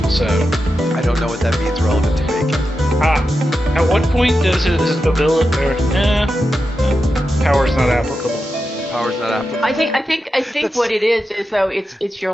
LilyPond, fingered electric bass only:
\new Staff \with { instrumentName = "Fingered electric bass" } { \clef bass \time 4/4 \key e \minor \tempo 4 = 120 e,8 e,8 r16 e,16 e8 e8 r16 e,16 e16 r16 e,16 cis,16 | d,8 r16 d8 r16 d,8 r16 d,16 d8 r16 d,16 e,16 dis,16 | r8 e,8 r16 e,16 e8 e8 r16 e,16 e16 r16 c,16 b,,16 | c,8 r16 c8 r16 c,8 d,16 d16 d,16 e,16 r16 d,16 a,,16 ais,,16 |
r1 | }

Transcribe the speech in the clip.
So I don't know what that means relevant to baking. ah, at what point does his ability or nah, eh, power's not applicable? Power's not applicable. I think I think I think That's- what it is is though it's it's your